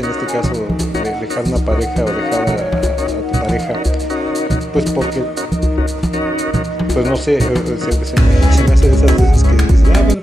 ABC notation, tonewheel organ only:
X:1
M:4/4
L:1/16
Q:"Swing 16ths" 1/4=118
K:D#phr
V:1 name="Tonewheel organ"
[CDFA]3 [CDFA] z3 [CDFA] z2 [CDFA] z2 [CDFA] z2 | [CDFA]3 [CDFA] z3 [CDFA] z2 [CDFA] z2 [CDFA] z2 | [CDFA]3 [CDFA] z3 [CDFA] z2 [CDFA] z2 [CDFA] z2 | [CDFA]3 [CDFA] z3 [CDFA] z2 [CDFA] z2 [CDFA] z2 |
[CEGB]3 [CEGB] z3 [CEGB] z2 [CEGB] z2 [CEGB] z2 |]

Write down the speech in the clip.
en este caso de dejar una pareja o dejar a, tu pareja, pues porque pues no sé, eh, se, me, se, me, hace de esas veces que dices, ah, bueno,